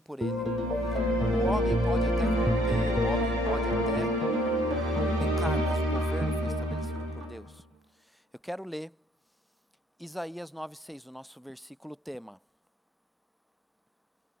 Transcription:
0.20 4.18 A#1 medium
0.20 0.38 A#2 medium
0.20 0.45 A#3 medium
0.20 8.22 C4 medium
0.20 4.17 F4 medium
0.20 2.18 C5 medium
0.20 0.67 C5 loud
0.20 4.17 D5 medium
0.20 8.22 D6 medium
0.45 0.57 A#2 medium
0.45 0.57 A#3 medium
0.58 0.82 A#3 medium
0.70 0.88 A#3 medium
0.70 0.97 D5 medium
0.83 1.26 A#3 medium
0.95 2.19 A#2 medium
0.95 1.07 A3 medium
0.95 1.22 C5 medium
1.20 1.28 A#2 loud
1.20 1.33 A3 medium
1.20 1.98 A#4 loud
1.33 1.51 A3 medium
1.45 1.63 A#2 medium
1.45 1.70 A#3 medium
1.70 1.82 A#2 medium
1.70 1.82 A#3 medium
1.83 2.08 A#3 medium
1.96 2.13 A#3 medium
1.96 2.21 C5 medium
2.08 2.51 A#3 medium
2.21 3.44 A#2 medium
2.21 2.33 A3 medium
2.21 2.98 C5 loud
2.21 4.19 A#5 medium
2.45 2.53 A#2 loud
2.45 2.58 A3 medium
2.58 2.77 A3 medium
2.71 2.88 A#2 medium
2.71 2.95 A#3 medium
2.95 3.08 A#2 medium
2.95 3.08 A#3 medium
2.95 3.46 A#4 loud
3.08 3.33 A#3 medium
3.21 3.38 A#3 medium
3.33 3.77 A#3 medium
3.46 4.26 A#2 medium
3.46 3.58 A3 medium
3.46 4.23 A#4 loud
3.71 3.78 A#2 loud
3.71 3.83 A3 medium
3.83 4.02 A3 medium
3.96 4.13 A#2 medium
3.96 4.20 A#3 medium
4.20 8.18 D#2 medium
4.20 4.32 D#3 medium
4.20 4.33 A#3 medium
4.20 8.17 D#4 medium
4.20 8.17 G4 medium
4.20 4.73 C5 loud
4.33 4.58 A#3 medium
4.46 4.63 D#4 medium
4.58 5.02 A#3 medium
4.70 5.94 A#2 medium
4.70 4.82 D4 medium
4.70 5.23 D5 loud
4.96 5.03 D#3 loud
4.96 5.07 A3 medium
5.08 5.26 A3 medium
5.20 5.38 D#3 medium
5.20 5.45 A#3 medium
5.20 7.71 D#5 loud
5.45 5.57 D#3 medium
5.45 5.57 A#3 medium
5.58 5.83 A#3 loud
5.71 5.88 D#4 medium
5.83 6.27 A#3 medium
5.95 7.19 A#2 medium
5.95 6.07 D4 medium
6.21 6.28 D#3 loud
6.21 6.33 A3 medium
6.33 6.52 A3 medium
6.46 6.63 D#3 medium
6.46 6.70 A#3 medium
6.70 6.82 D#3 medium
6.70 6.83 A#3 loud
6.83 7.08 A#3 medium
6.96 7.13 D#4 medium
7.08 7.57 A#3 medium
7.20 8.26 A#2 medium
7.20 7.32 D4 medium
7.45 7.53 D#3 loud
7.45 10.25 D4 medium
7.58 7.76 A#3 medium
7.70 7.88 D#3 medium
7.70 8.01 A3 medium
7.95 8.07 D#3 medium
7.95 10.07 A#4 loud
8.08 11.29 A#3 medium

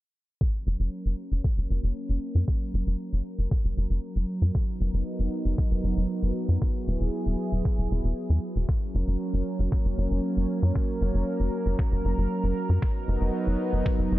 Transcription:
0.41 8.65 F#3 medium
0.41 4.51 A#3 medium
0.41 4.51 C#4 medium
0.41 6.58 A#4 medium
0.41 kick loud
0.67 0.76 F#1 medium
0.80 0.89 F#1 medium
1.06 1.15 F#1 medium
1.32 1.41 F#1 medium
1.44 kick loud
1.58 1.67 F#1 medium
1.70 1.80 F#1 medium
1.83 1.93 F#1 medium
2.09 2.19 F#1 medium
2.35 2.45 F#2 medium
2.48 kick loud
2.74 2.84 F#1 medium
2.87 2.96 F#1 medium
3.13 3.22 F#1 medium
3.38 3.48 F#1 medium
3.51 kick loud
3.64 3.74 F#1 medium
3.77 3.87 F#1 medium
3.90 4.00 F#1 medium
4.16 4.26 F#1 medium
4.42 4.51 F#2 medium
4.55 8.65 B3 medium
4.55 6.60 D#4 medium
4.55 kick loud
4.80 4.90 F#1 medium
4.94 5.03 F#1 medium
5.19 5.29 F#1 medium
5.45 5.55 F#1 medium
5.58 kick loud
5.71 5.81 F#1 medium
5.84 5.94 F#1 medium
5.97 6.07 F#1 medium
6.23 6.32 F#1 medium
6.49 6.58 F#2 medium
6.62 8.67 E4 medium
6.62 8.67 G#4 medium
6.62 kick loud
6.87 6.97 E1 medium
7.00 7.10 E1 medium
7.26 7.36 E1 medium
7.52 7.62 E1 medium
7.65 kick loud
7.78 7.88 E1 medium
7.91 8.01 E1 medium
8.04 8.14 E1 medium
8.30 8.39 E2 medium
8.56 8.65 E1 medium
8.68 12.78 F#3 medium
8.68 12.78 A#3 medium
8.68 12.78 C#4 medium
8.68 14.19 A#4 medium
8.68 kick loud
8.95 9.04 F#1 medium
9.08 9.17 F#1 medium
9.33 9.43 F#1 medium
9.59 9.69 F#1 medium
9.72 kick loud
9.85 9.95 F#1 medium
9.98 10.08 F#1 medium
10.11 10.21 F#1 medium
10.37 10.46 F#1 medium
10.63 10.72 F#2 medium
10.76 kick loud
11.01 11.11 F#1 medium
11.14 11.24 F#1 medium
11.40 11.50 F#1 medium
11.66 11.76 F#1 medium
11.79 kick loud
11.92 12.02 F#1 medium
12.05 12.14 F#1 medium
12.18 12.27 F#1 medium
12.44 12.53 F#1 medium
12.69 12.79 F#2 medium
12.82 14.19 F#3 medium
12.82 14.19 B3 medium
12.82 14.19 D#4 medium
12.82 kick loud
13.08 13.18 F#1 medium
13.21 13.31 F#1 medium
13.47 13.57 F#1 medium
13.73 13.83 F#1 medium
13.86 kick loud
13.99 14.08 F#1 medium
14.12 14.19 F#1 medium

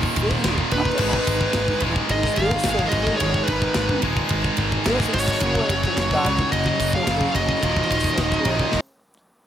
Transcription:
0.00 0.43 D#2 medium
0.00 0.44 A#2 medium
0.00 0.43 D#3 medium
0.00 kick medium
0.16 0.35 D#1 medium
0.16 kick medium
0.16 ride medium
0.31 kick medium
0.44 0.62 D#1 medium
0.44 0.99 D#2 medium
0.44 0.99 A#2 medium
0.44 kick medium
0.44 snare loud
0.44 ride loud
0.48 1.00 D#3 medium
0.58 kick medium
0.71 0.90 D#1 medium
0.71 1.79 B4 loud
0.71 kick medium
0.71 ride medium
0.76 1.81 D#4 medium
0.85 kick medium
0.98 1.17 G#1 medium
0.98 1.85 G#2 medium
0.98 1.82 D#3 medium
0.98 kick medium
0.98 crash loud
1.02 1.82 G#3 medium
1.13 kick medium
1.27 1.45 G#1 medium
1.27 kick medium
1.27 ride medium
1.41 kick medium
1.53 1.73 G#1 loud
1.53 kick medium
1.53 snare loud
1.53 ride loud
1.68 kick medium
1.80 2.00 D#1 medium
1.80 2.65 D#3 medium
1.80 2.64 G#3 medium
1.80 kick medium
1.80 ride medium
1.85 2.63 G#2 medium
1.96 kick medium
2.09 2.28 G#1 loud
2.09 2.37 G#4 medium
2.09 2.40 D#5 loud
2.09 kick medium
2.09 ride medium
2.23 kick medium
2.34 2.56 G#1 medium
2.34 2.93 F5 loud
2.34 kick medium
2.34 ride medium
2.38 2.90 G#4 loud
2.51 kick loud
2.64 2.83 G#1 medium
2.64 3.19 G#2 medium
2.64 3.20 D#3 medium
2.64 3.20 G#3 medium
2.64 kick medium
2.64 snare loud
2.64 ride loud
2.79 kick medium
2.89 3.11 G#1 medium
2.89 3.18 F#4 medium
2.89 3.16 D#5 loud
2.89 kick medium
2.89 ride medium
3.07 kick medium
3.17 3.39 G#1 medium
3.17 3.46 G#4 medium
3.17 3.48 C#5 medium
3.17 kick medium
3.17 ride loud
3.22 4.03 G#2 medium
3.22 4.03 D#3 loud
3.22 4.02 G#3 loud
3.34 kick medium
3.44 3.98 B4 medium
3.44 ride medium
3.48 3.66 G#1 medium
3.48 4.00 D#4 medium
3.48 kick medium
3.62 kick medium
3.74 3.94 G#1 loud
3.74 kick medium
3.74 snare loud
3.74 ride loud
3.89 kick medium
4.02 4.21 D#1 medium
4.02 4.86 D#3 medium
4.02 4.85 G#3 medium
4.02 kick medium
4.02 ride medium
4.07 4.86 G#2 medium
4.17 kick medium
4.29 4.49 G#1 loud
4.29 kick medium
4.29 ride loud
4.44 kick medium
4.57 4.76 G#1 medium
4.57 kick medium
4.57 ride medium
4.72 kick medium
4.86 5.04 G#1 medium
4.86 5.41 G#2 medium
4.86 5.42 D#3 medium
4.86 kick medium
4.86 snare loud
4.86 ride loud
4.91 5.43 G#3 medium
5.00 kick medium
5.13 5.32 G#1 loud
5.13 6.49 F#4 medium
5.13 6.49 C#5 medium
5.13 kick medium
5.13 ride medium
5.28 kick medium
5.40 5.59 F#1 loud
5.40 6.24 F#2 medium
5.40 6.24 C#3 loud
5.40 kick medium
5.40 ride loud
5.44 6.24 F#3 loud
5.55 kick medium
5.69 5.87 F#1 medium
5.69 kick medium
5.69 ride medium
5.83 kick medium
5.97 6.15 F#1 loud
5.97 kick medium
5.97 snare loud
5.97 ride loud
6.11 kick medium
6.25 6.43 C#2 medium
6.25 7.05 F#2 medium
6.25 7.06 C#3 medium
6.25 7.09 F#3 medium
6.25 kick medium
6.25 ride medium
6.39 kick medium
6.52 6.70 F#1 loud
6.52 6.93 F#4 medium
6.52 6.95 D#5 loud
6.52 kick medium
6.52 ride loud
6.66 kick medium
6.80 6.98 F#1 medium
6.80 kick medium
6.80 ride medium
6.93 7.34 G#4 medium
6.93 7.37 F5 loud
6.93 kick medium
7.06 7.25 F#1 medium
7.06 7.61 F#2 medium
7.06 7.62 C#3 medium
7.06 7.64 F#3 medium
7.06 kick medium
7.06 snare loud
7.06 ride loud
7.21 kick medium
7.35 7.53 F#1 medium
7.35 8.81 F#4 medium
7.35 8.81 D#5 medium
7.35 kick medium
7.35 ride medium
7.49 kick medium
7.62 7.81 D#1 loud
7.62 8.45 D#2 medium
7.62 8.45 A#2 loud
7.62 8.44 D#3 medium
7.62 kick medium
7.62 ride loud
7.76 kick medium
7.91 8.09 D#1 medium
7.91 kick medium
7.91 ride medium
8.04 kick medium
8.17 8.36 D#1 loud
8.17 kick medium
8.17 snare loud
8.17 ride loud
8.32 kick medium
8.45 8.64 A#1 medium
8.45 8.81 D#2 medium
8.45 8.81 A#2 medium
8.45 8.81 D#3 medium
8.45 kick medium
8.45 ride medium
8.59 kick medium
8.72 8.81 D#1 medium
8.72 kick medium
8.72 snare medium

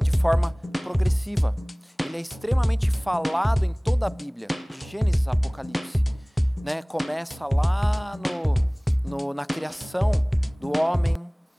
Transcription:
0.01 kick medium
0.01 shaker soft
0.13 kick medium
0.13 closed hi-hat medium
0.13 high conga soft
0.13 shaker medium
0.32 kick medium
0.32 shaker soft
0.43 closed hi-hat medium
0.43 low conga medium
0.43 shaker soft
0.63 high conga medium
0.63 shaker soft
0.75 snare loud
0.75 closed hi-hat medium
0.75 shaker medium
0.94 kick medium
0.94 shaker soft
1.06 kick medium
1.06 closed hi-hat medium
1.06 low conga medium
1.06 shaker soft
1.26 shaker soft
1.37 kick loud
1.37 closed hi-hat medium
1.37 shaker soft
1.57 high conga medium
1.57 shaker soft
1.69 closed hi-hat medium
1.69 shaker soft
1.89 shaker soft
1.99 snare loud
1.99 closed hi-hat medium
1.99 shaker medium
2.21 shaker soft
2.31 closed hi-hat medium
2.31 low conga medium
2.31 shaker soft
2.51 kick medium
2.51 shaker soft
2.63 kick medium
2.63 closed hi-hat loud
2.63 shaker medium
2.82 kick medium
2.82 shaker soft
2.94 closed hi-hat medium
2.94 low conga medium
2.94 shaker soft
3.14 high conga medium
3.14 shaker soft
3.25 snare loud
3.25 closed hi-hat medium
3.25 shaker medium
3.44 kick medium
3.44 shaker soft
3.56 kick medium
3.56 closed hi-hat medium
3.56 low conga medium
3.56 shaker soft
3.76 shaker soft
3.87 kick loud
3.87 closed hi-hat medium
3.87 shaker soft
4.07 high conga medium
4.07 shaker soft
4.19 closed hi-hat medium
4.19 shaker soft
4.39 shaker soft
4.49 snare loud
4.49 closed hi-hat medium
4.49 shaker medium
4.70 snare soft
4.70 shaker soft
4.81 closed hi-hat medium
4.81 low conga medium
4.81 shaker soft
5.01 kick medium
5.01 shaker soft
5.13 kick medium
5.13 closed hi-hat medium
5.13 shaker medium
5.32 kick medium
5.32 shaker soft
5.43 closed hi-hat medium
5.43 low conga medium
5.43 shaker soft
5.63 high conga medium
5.63 shaker soft
5.75 snare loud
5.75 closed hi-hat medium
5.75 shaker medium
5.94 kick loud
5.94 shaker soft
6.06 closed hi-hat medium
6.06 low conga medium
6.06 shaker soft
6.26 shaker soft
6.37 kick loud
6.37 closed hi-hat medium
6.37 shaker medium
6.57 high conga medium
6.57 shaker soft
6.69 closed hi-hat medium
6.69 shaker soft
6.88 shaker soft
6.99 snare loud
6.99 closed hi-hat medium
6.99 shaker medium
7.20 shaker soft
7.31 closed hi-hat medium
7.31 low conga medium
7.31 shaker soft
7.50 kick medium
7.50 shaker soft
7.63 kick medium
7.63 closed hi-hat medium
7.63 shaker medium
7.82 kick medium
7.82 shaker soft
7.93 closed hi-hat medium
7.93 low conga medium
7.93 shaker soft
8.13 high conga medium
8.13 shaker soft
8.25 snare loud
8.25 closed hi-hat medium
8.25 shaker medium
8.44 kick medium
8.44 shaker soft
8.56 kick medium
8.56 closed hi-hat medium
8.56 low conga medium
8.56 shaker soft
8.76 shaker soft
8.87 kick loud
8.87 closed hi-hat medium
8.87 shaker medium
9.07 high conga medium
9.07 shaker soft
9.19 closed hi-hat medium
9.19 shaker soft
9.39 shaker soft
9.49 snare loud
9.49 closed hi-hat medium
9.49 shaker medium
9.70 snare soft
9.70 shaker soft
9.81 closed hi-hat medium
9.81 low conga medium
9.81 shaker soft
10.01 kick loud
10.01 shaker soft
10.13 kick medium
10.13 closed hi-hat medium
10.13 shaker medium
10.32 kick medium
10.32 shaker soft
10.43 closed hi-hat medium
10.43 low conga medium
10.43 shaker soft
10.63 high conga medium
10.63 shaker soft
10.74 snare loud
10.74 closed hi-hat medium
10.74 shaker medium
10.94 kick medium
10.94 shaker soft
11.06 kick medium
11.06 closed hi-hat medium
11.06 low conga medium
11.06 shaker soft

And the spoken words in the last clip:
de forma progressiva. Ele é extremamente falado em toda a Bíblia, de Gênesis a Apocalipse. Né? Começa lá no, no, na criação do homem,